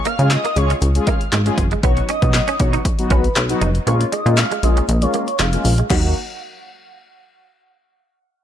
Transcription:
0.05 0.13 A#3 medium
0.05 0.28 F5 medium
0.05 closed hi-hat medium
0.19 0.37 C#3 loud
0.19 0.37 G#3 medium
0.19 0.37 C#4 medium
0.19 0.37 F4 medium
0.19 0.37 G#4 medium
0.19 closed hi-hat medium
0.30 0.54 D#5 medium
0.30 snare medium
0.30 clap loud
0.30 closed hi-hat medium
0.44 0.51 A#3 medium
0.44 closed hi-hat medium
0.56 0.74 C#2 medium
0.56 0.75 G#3 medium
0.56 0.75 C#4 medium
0.56 0.76 F4 medium
0.56 0.76 G#4 medium
0.56 0.69 C#5 medium
0.56 muted clean electric guitar stroke soft
0.56 closed hi-hat medium
0.70 0.77 C#4 medium
0.70 closed hi-hat medium
0.82 1.00 C#2 loud
0.82 closed hi-hat medium
0.95 1.20 G#3 medium
0.95 1.20 C#4 medium
0.95 1.20 F4 medium
0.95 1.20 G#4 medium
0.95 closed hi-hat medium
1.07 1.15 A#3 medium
1.07 1.19 F5 medium
1.07 kick loud
1.07 closed hi-hat medium
1.21 closed hi-hat soft
1.32 1.51 G#1 loud
1.32 1.41 G#3 medium
1.32 snare medium
1.32 clap loud
1.32 closed hi-hat medium
1.46 1.64 G#3 medium
1.46 1.64 C#4 medium
1.46 1.64 F4 medium
1.46 1.64 G#4 loud
1.46 muted clean electric guitar stroke soft
1.46 closed hi-hat medium
1.58 1.76 F#1 loud
1.58 kick medium
1.58 closed hi-hat medium
1.71 1.79 G#3 medium
1.71 closed hi-hat soft
1.83 2.02 B1 loud
1.83 2.02 F#3 medium
1.83 2.02 B3 medium
1.83 1.91 B3 medium
1.83 2.03 D#4 medium
1.83 2.03 F#4 medium
1.83 2.06 C#5 loud
1.83 kick loud
1.83 closed hi-hat medium
1.97 muted clean electric guitar stroke soft
1.97 closed hi-hat medium
2.09 2.17 C#4 medium
2.09 2.32 D#5 medium
2.09 closed hi-hat medium
2.22 2.40 B2 medium
2.22 2.40 F#3 medium
2.22 2.41 B3 medium
2.22 2.41 D#4 medium
2.22 2.41 F#4 medium
2.22 kick loud
2.22 closed hi-hat medium
2.34 2.57 D#5 medium
2.34 snare loud
2.34 clap loud
2.34 clap medium
2.34 closed hi-hat loud
2.48 2.55 C#4 medium
2.48 closed hi-hat medium
2.59 2.78 B1 medium
2.59 2.79 F#3 medium
2.59 2.79 B3 medium
2.59 2.79 D#4 medium
2.59 2.79 F#4 medium
2.59 2.72 C#5 medium
2.59 muted clean electric guitar stroke soft
2.59 kick loud
2.59 closed hi-hat medium
2.73 2.80 D#4 medium
2.73 closed hi-hat medium
2.85 kick medium
2.85 closed hi-hat medium
2.98 3.23 F#3 medium
2.98 3.24 B3 medium
2.98 3.24 D#4 medium
2.98 3.24 F#4 medium
2.98 closed hi-hat medium
3.10 3.29 B1 loud
3.10 3.18 C#4 medium
3.10 3.23 B4 medium
3.10 kick loud
3.10 closed hi-hat medium
3.24 closed hi-hat soft
3.36 3.54 B1 medium
3.36 snare medium
3.36 clap medium
3.36 clap loud
3.36 closed hi-hat medium
3.49 3.68 F#3 medium
3.49 3.68 B3 medium
3.49 3.68 D#4 medium
3.49 3.68 F#4 loud
3.49 closed hi-hat medium
3.61 3.80 F1 loud
3.61 3.69 D#4 medium
3.61 closed hi-hat medium
3.75 closed hi-hat soft
3.86 4.05 A#1 loud
3.86 4.06 G#3 medium
3.86 4.06 A#3 medium
3.86 3.95 A#3 medium
3.86 4.06 C#4 medium
3.86 4.06 F4 medium
3.86 4.09 C#5 loud
3.86 closed hi-hat medium
4.00 muted clean electric guitar stroke soft
4.00 closed hi-hat medium
4.12 4.20 G#3 medium
4.12 4.35 D#5 medium
4.12 closed hi-hat medium
4.26 4.44 A#2 loud
4.26 4.44 G#3 medium
4.26 4.44 A#3 medium
4.26 4.44 C#4 medium
4.26 4.44 F4 medium
4.26 closed hi-hat medium
4.37 4.61 F5 medium
4.37 snare loud
4.37 clap medium
4.37 clap loud
4.37 closed hi-hat loud
4.51 4.58 G#3 medium
4.51 closed hi-hat medium
4.63 4.81 A#1 medium
4.63 4.82 G#3 medium
4.63 4.82 A#3 medium
4.63 4.82 C#4 medium
4.63 4.82 F4 medium
4.63 4.75 D#5 medium
4.63 muted clean electric guitar stroke soft
4.63 closed hi-hat medium
4.77 4.84 C#4 medium
4.77 closed hi-hat medium
4.89 5.07 A#1 loud
4.89 closed hi-hat loud
5.02 5.27 G#3 medium
5.02 5.27 A#3 medium
5.02 5.27 C#4 medium
5.02 5.27 F4 medium
5.02 5.13 C#5 medium
5.02 closed hi-hat medium
5.14 5.22 A#3 medium
5.14 closed hi-hat medium
5.27 5.38 C#5 medium
5.27 closed hi-hat soft
5.39 5.58 F1 loud
5.39 5.47 G#3 medium
5.39 5.76 F5 medium
5.39 snare medium
5.39 clap medium
5.39 clap loud
5.39 closed hi-hat medium
5.53 5.71 G#3 medium
5.53 5.71 A#3 medium
5.53 5.71 C#4 medium
5.53 5.71 F4 medium
5.53 muted clean electric guitar stroke soft
5.53 closed hi-hat medium
5.65 5.83 A#1 medium
5.65 open hi-hat medium
5.78 5.85 G#3 medium
5.78 closed hi-hat soft
5.90 6.14 D#2 loud
5.90 6.14 F#3 medium
5.90 6.06 F#3 medium
5.90 6.14 A#3 medium
5.90 6.14 D#4 medium
5.90 6.14 F#4 loud
5.90 6.14 F#5 medium
5.90 kick loud
5.90 clap medium
5.90 crash medium

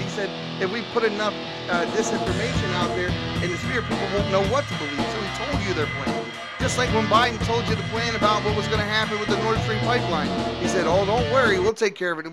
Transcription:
0.00 0.12 E3 medium
0.08 0.61 E2 loud
0.08 0.39 B2 medium
0.13 0.36 E3 loud
0.37 0.63 B2 medium
0.37 0.66 E3 medium
0.63 1.15 E2 loud
0.63 0.92 B2 loud
0.67 0.88 E3 loud
0.90 1.17 B2 medium
0.90 1.19 E3 medium
1.16 1.47 E2 medium
1.16 1.45 B2 medium
1.20 1.43 E3 medium
1.44 1.69 E2 medium
1.44 1.72 B2 medium
1.44 1.73 E3 medium
1.70 2.24 E2 medium
1.70 2.00 B2 medium
1.70 1.97 E3 medium
1.70 snare medium
1.86 snare medium
1.98 2.26 B2 medium
1.98 2.24 E3 medium
1.98 snare medium
2.13 snare loud
2.26 2.51 E1 loud
2.26 2.53 E2 loud
2.26 2.53 E3 loud
2.26 kick loud
2.26 crash loud
2.26 crash medium
2.53 2.79 D2 medium
2.53 2.81 D3 loud
2.53 2.81 D4 loud
2.53 kick loud
2.53 crash medium
2.81 3.07 E1 medium
2.81 3.03 E2 medium
2.81 snare loud
2.81 crash medium
3.08 3.33 E1 loud
3.08 3.34 E2 medium
3.08 3.35 E3 loud
3.08 kick loud
3.08 crash medium
3.36 3.61 E1 medium
3.36 3.57 E2 medium
3.36 kick medium
3.36 crash medium
3.61 3.87 E1 medium
3.61 3.85 E2 medium
3.61 crash medium
3.88 4.14 C2 loud
3.88 4.16 C3 loud
3.88 4.17 C4 loud
3.88 snare loud
3.88 crash medium
4.17 4.42 D2 loud
4.17 4.43 D3 medium
4.17 4.44 D4 loud
4.17 kick loud
4.17 crash medium
4.44 muted fingered electric bass stroke soft
4.44 muted distorted electric guitar stroke medium
4.44 kick loud
4.44 crash medium
4.71 muted distorted electric guitar stroke medium
4.71 muted fingered electric bass stroke soft
4.71 crash medium
4.98 5.75 C2 medium
4.98 5.78 C3 loud
4.98 5.79 C4 loud
4.98 snare loud
4.98 crash medium
5.27 crash medium
5.53 kick loud
5.53 crash medium
5.79 6.04 E1 medium
5.79 6.01 E2 medium
5.79 crash medium
6.06 muted fingered electric bass stroke soft
6.06 muted distorted electric guitar stroke medium
6.06 snare loud
6.06 crash medium
6.33 crash medium
6.59 6.84 E1 loud
6.59 6.86 E2 loud
6.59 6.87 E3 loud
6.59 kick loud
6.59 crash medium
6.86 7.11 D2 loud
6.86 7.14 D3 medium
6.86 7.14 D4 loud
6.86 kick loud
6.86 crash medium
7.14 7.39 E1 medium
7.14 7.36 E2 medium
7.14 snare loud
7.14 crash medium
7.40 7.65 E1 loud
7.40 7.67 E2 medium
7.40 7.67 E3 loud
7.40 kick loud
7.40 crash medium
7.67 7.92 E1 medium
7.67 7.90 E2 medium
7.67 kick loud
7.67 crash medium
7.94 8.19 E1 medium
7.94 8.16 E2 medium
7.94 crash medium
8.20 8.46 C2 loud
8.20 8.48 C3 medium
8.20 8.48 C4 loud
8.20 snare loud
8.20 crash medium
8.48 8.73 D2 loud
8.48 8.74 D3 loud
8.48 8.75 D4 loud
8.48 kick loud
8.48 crash medium
8.74 muted fingered electric bass stroke soft
8.74 muted distorted electric guitar stroke medium
8.74 kick loud
8.74 crash medium
8.99 muted fingered electric bass stroke soft
8.99 crash medium
9.04 muted distorted electric guitar stroke medium
9.26 9.52 C2 medium
9.26 9.55 C3 loud
9.26 snare loud
9.26 crash medium
9.30 9.56 C4 loud
9.55 10.05 B1 loud
9.55 10.09 B2 loud
9.55 10.09 B3 loud
9.55 kick loud
9.55 crash medium
9.81 snare medium
9.96 snare medium
10.08 10.34 F#1 loud
10.08 10.36 F#2 loud
10.08 10.37 F#3 loud
10.23 snare medium
10.37 10.62 E1 medium
10.37 10.63 E2 loud
10.37 10.63 E3 loud
10.37 snare loud
10.63 10.88 D2 loud
10.63 10.90 D3 medium
10.63 10.90 D4 loud
10.63 snare loud
10.77 snare loud
10.90 11.15 E1 loud
10.90 11.17 E2 medium
10.90 11.18 E3 loud
10.90 kick loud
10.90 crash medium
11.17 11.42 D2 medium
11.17 11.44 D3 medium
11.17 11.44 D4 loud
11.17 kick loud
11.17 crash medium
11.43 11.69 E1 medium
11.43 11.66 E2 medium
11.43 11.57 A4 loud
11.43 snare loud
11.43 crash medium
11.59 11.69 B4 medium

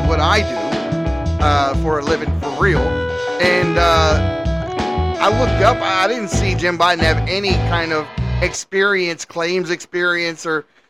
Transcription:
0.00 0.25 D4 medium
0.00 2.39 E4 medium
0.00 0.22 G#4 medium
0.00 0.22 B4 medium
0.05 0.43 E2 loud
0.05 0.21 F#5 medium
0.05 kick loud
0.05 closed hi-hat medium
0.23 muted clean electric guitar stroke soft
0.38 muted clean electric guitar stroke soft
0.38 open hi-hat medium
0.57 0.69 D4 soft
0.57 0.70 G#4 medium
0.57 0.71 B4 medium
0.57 0.71 G#5 medium
0.71 0.93 D4 medium
0.71 0.90 G#4 medium
0.71 0.89 B4 medium
0.71 0.89 F#5 medium
0.71 muted fingered electric bass stroke soft
0.71 snare loud
0.71 clap medium
0.71 closed hi-hat medium
0.90 1.02 E3 medium
0.90 muted clean electric guitar stroke medium
0.90 closed hi-hat medium
1.04 1.23 D4 medium
1.04 1.23 G#4 medium
1.04 1.23 B4 medium
1.04 1.23 G#5 medium
1.04 kick medium
1.04 closed hi-hat medium
1.25 1.36 E2 medium
1.25 muted clean electric guitar stroke soft
1.25 closed hi-hat medium
1.39 1.54 F#2 medium
1.39 1.71 D4 medium
1.39 1.71 G#4 medium
1.39 1.71 B4 medium
1.39 1.72 F#5 medium
1.39 kick medium
1.39 closed hi-hat loud
1.73 1.88 E3 loud
1.73 muted clean electric guitar stroke soft
1.73 kick medium
1.73 closed hi-hat medium
1.93 muted clean electric guitar stroke soft
2.07 muted clean electric guitar stroke soft
2.07 muted fingered electric bass stroke medium
2.07 snare loud
2.07 clap medium
2.07 closed hi-hat medium
2.27 2.38 E2 medium
2.27 muted clean electric guitar stroke soft
2.42 2.63 D4 medium
2.42 2.61 G#4 medium
2.42 2.60 B4 medium
2.42 2.60 F#5 medium
2.42 open hi-hat medium
2.61 2.76 D2 loud
2.61 muted clean electric guitar stroke soft
2.75 3.14 E2 loud
2.75 2.97 D4 medium
2.75 2.94 G#4 medium
2.75 2.94 B4 medium
2.75 3.40 B4 loud
2.75 2.93 F#5 medium
2.75 kick loud
2.75 closed hi-hat medium
2.94 muted clean electric guitar stroke soft
3.09 muted clean electric guitar stroke soft
3.09 open hi-hat medium
3.27 3.40 D4 medium
3.27 3.41 G#4 medium
3.27 3.41 B4 medium
3.27 3.42 F#5 medium
3.42 3.64 D4 medium
3.42 3.61 G#4 medium
3.42 4.15 G#4 loud
3.42 3.61 B4 medium
3.42 3.60 F#5 medium
3.42 muted fingered electric bass stroke soft
3.42 snare loud
3.42 clap medium
3.42 closed hi-hat loud
3.61 3.73 E3 medium
3.61 muted clean electric guitar stroke medium
3.61 closed hi-hat medium
3.76 3.94 D4 medium
3.76 3.94 G#4 medium
3.76 3.95 B4 medium
3.76 3.94 F#5 medium
3.76 kick medium
3.76 closed hi-hat medium
3.95 4.07 E2 medium
3.95 muted clean electric guitar stroke soft
4.09 4.25 F#2 loud
4.09 4.41 D4 medium
4.09 4.42 G#4 medium
4.09 4.42 B4 medium
4.09 4.42 F#5 medium
4.09 kick medium
4.09 closed hi-hat medium
4.14 4.46 E4 medium
4.44 4.59 E3 medium
4.44 4.68 E4 medium
4.44 muted clean electric guitar stroke soft
4.44 kick medium
4.44 closed hi-hat medium
4.62 muted clean electric guitar stroke medium
4.67 5.17 F#4 medium
4.77 4.99 D4 medium
4.77 5.00 G#4 medium
4.77 5.00 B4 medium
4.77 5.00 G#5 medium
4.77 muted fingered electric bass stroke medium
4.77 snare loud
4.77 clap medium
4.77 closed hi-hat medium
4.97 5.08 E2 medium
5.11 muted clean electric guitar stroke soft
5.11 open hi-hat medium
5.16 6.50 E4 medium
5.30 5.42 G#1 medium
5.30 5.45 D4 soft
5.30 5.45 G#4 soft
5.30 5.45 B4 medium
5.30 5.45 G#5 medium
5.45 5.71 A1 medium
5.45 5.69 C#4 medium
5.45 5.70 G4 loud
5.45 5.70 B4 loud
5.45 5.70 F#5 loud
5.45 kick loud
5.45 snare loud
5.45 crash medium
6.32 6.56 A1 loud
6.32 6.55 C#4 loud
6.32 6.55 G4 loud
6.32 6.55 B4 loud
6.32 6.56 F#5 loud
6.32 kick loud
6.32 snare loud
6.99 7.24 A1 loud
6.99 7.23 C#4 loud
6.99 7.23 G4 loud
6.99 7.23 B4 loud
6.99 7.22 F#5 loud
6.99 kick loud
6.99 snare loud
7.47 7.74 A1 loud
7.47 7.73 C#4 medium
7.47 7.73 G4 loud
7.47 7.72 B4 medium
7.47 7.72 F#5 medium
7.47 kick loud
7.47 snare loud
7.47 crash medium
8.17 8.42 B1 loud
8.17 kick medium
8.17 crash medium
8.51 open hi-hat medium

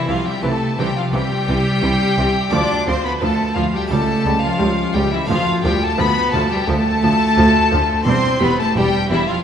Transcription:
0.00 0.10 E3 medium
0.00 2.47 C4 medium
0.00 2.47 E4 medium
0.08 0.17 C2 medium
0.08 0.16 C3 medium
0.08 0.40 C3 medium
0.08 0.16 E3 medium
0.08 0.28 F3 medium
0.08 0.26 F4 medium
0.08 0.26 F5 medium
0.26 0.45 G3 medium
0.26 0.43 G4 medium
0.26 0.43 G5 medium
0.42 0.51 C2 medium
0.42 0.74 C3 medium
0.42 0.51 C3 medium
0.42 0.52 E3 medium
0.42 0.78 A3 medium
0.42 0.78 A4 medium
0.42 0.78 A5 medium
0.78 0.86 C2 medium
0.78 0.86 C3 medium
0.78 1.10 C3 medium
0.78 0.87 E3 medium
0.78 0.98 G3 medium
0.78 0.95 G4 medium
0.78 0.95 G5 loud
0.96 1.15 F3 medium
0.96 1.03 F4 medium
0.96 1.14 F5 medium
1.13 1.21 C2 medium
1.13 1.21 C3 medium
1.13 1.44 C3 medium
1.13 1.22 E3 medium
1.13 2.52 G3 loud
1.13 2.49 G4 loud
1.13 2.49 G5 loud
1.48 1.56 C2 medium
1.48 1.79 C3 medium
1.48 1.56 C3 medium
1.48 1.57 E3 medium
1.82 1.91 C2 medium
1.82 1.90 C3 medium
1.82 2.14 C3 medium
1.82 1.91 E3 medium
2.17 2.26 C2 medium
2.17 2.48 C3 medium
2.17 2.25 C3 medium
2.17 2.26 E3 medium
2.49 2.60 D2 medium
2.49 2.83 D2 medium
2.49 2.61 D2 medium
2.49 2.60 F3 medium
2.49 3.85 A3 medium
2.49 2.89 D4 loud
2.49 3.86 F4 medium
2.49 2.86 D5 medium
2.49 2.87 D6 loud
2.87 3.18 D2 medium
2.87 2.95 D2 medium
2.87 2.95 F3 medium
2.87 3.05 C4 medium
2.87 3.04 C5 medium
2.87 3.04 C6 loud
3.04 3.12 B3 medium
3.04 3.21 B4 medium
3.04 3.11 B5 loud
3.20 3.29 D2 medium
3.20 3.30 D2 medium
3.20 3.53 D2 medium
3.20 3.29 F3 medium
3.20 3.58 A3 medium
3.20 3.56 A4 medium
3.20 3.55 A5 loud
3.54 3.64 D2 medium
3.54 3.87 D2 medium
3.54 3.65 D2 medium
3.54 3.64 F3 medium
3.54 3.76 F3 medium
3.54 3.63 F4 medium
3.54 3.72 F5 medium
3.74 3.91 G3 medium
3.74 3.90 G4 medium
3.74 3.91 G5 medium
3.86 5.23 A3 medium
3.86 5.24 G4 medium
3.86 4.41 A5 loud
3.90 3.98 C#2 medium
3.90 4.22 C#2 medium
3.90 3.99 C#2 medium
3.90 3.98 G3 medium
3.90 4.45 A3 loud
3.90 4.42 A4 medium
4.25 4.33 C#2 medium
4.25 4.56 C#2 medium
4.25 4.33 C#2 medium
4.25 4.33 G3 medium
4.42 4.97 F3 medium
4.42 4.94 F4 medium
4.42 4.94 F5 loud
4.59 4.91 C#2 medium
4.59 4.68 C#2 medium
4.59 4.67 G3 medium
4.93 5.25 C#2 medium
4.93 5.02 C#2 medium
4.93 5.03 C#2 medium
4.93 5.02 G3 medium
4.93 5.14 G3 medium
4.93 5.12 G4 medium
4.93 5.11 G5 medium
5.11 5.29 E3 medium
5.11 5.19 E4 medium
5.11 5.29 E5 loud
5.24 8.00 A3 medium
5.24 8.00 D4 medium
5.24 8.01 F4 medium
5.24 5.63 F5 loud
5.29 5.60 D2 medium
5.29 5.37 D2 medium
5.29 5.38 D2 medium
5.29 5.38 F3 medium
5.29 5.64 F3 loud
5.29 5.63 F4 medium
5.63 5.95 D2 medium
5.63 5.72 D2 medium
5.63 5.72 F3 medium
5.63 5.84 G3 medium
5.63 5.81 G4 medium
5.63 5.81 G5 loud
5.81 6.01 A3 medium
5.81 5.98 A4 medium
5.81 5.99 A5 loud
5.97 6.29 D2 medium
5.97 6.07 D2 medium
5.97 6.07 F3 medium
5.97 6.36 B3 loud
5.97 6.33 B4 medium
5.97 6.32 B5 loud
6.32 6.64 D2 medium
6.32 6.42 D2 medium
6.32 6.42 F3 medium
6.32 6.51 A3 loud
6.32 6.51 A4 medium
6.32 6.50 A5 loud
6.50 6.68 G3 medium
6.50 6.68 G4 medium
6.50 6.68 G5 loud
6.66 6.99 D2 medium
6.66 6.76 D2 medium
6.66 6.76 F3 medium
6.66 8.04 A3 loud
6.66 8.06 A4 loud
6.66 8.06 A5 loud
7.02 7.33 D2 medium
7.02 7.11 D2 medium
7.02 7.11 F3 medium
7.36 7.68 D2 medium
7.36 7.45 D2 medium
7.36 7.45 F3 medium
7.71 8.03 D2 medium
7.71 7.80 D2 medium
7.71 7.80 F3 medium
8.03 8.15 E1 medium
8.03 8.37 E2 medium
8.03 8.14 E2 medium
8.03 9.39 C4 medium
8.03 9.40 E4 medium
8.03 8.40 C5 loud
8.03 8.40 C6 loud
8.07 8.15 G3 medium
8.07 8.44 C4 loud
8.40 8.49 E1 medium
8.40 8.72 E2 medium
8.40 8.49 E2 medium
8.40 8.49 G3 medium
8.40 8.60 B3 loud
8.40 8.58 B4 medium
8.40 8.58 B5 loud
8.59 8.77 A3 medium
8.59 8.66 A4 medium
8.59 8.76 A5 loud
8.75 8.84 E1 medium
8.75 8.83 E2 medium
8.75 9.07 E2 medium
8.75 9.12 G3 medium
8.75 8.85 G3 medium
8.75 9.10 G4 loud
8.75 9.10 G5 loud
9.10 9.19 E1 medium
9.10 9.18 E2 medium
9.10 9.42 E2 medium
9.10 9.27 E3 medium
9.10 9.19 G3 medium
9.10 9.27 E4 loud
9.10 9.27 E5 loud
9.28 9.44 F3 medium
9.28 9.44 F4 medium
9.28 9.44 F5 loud

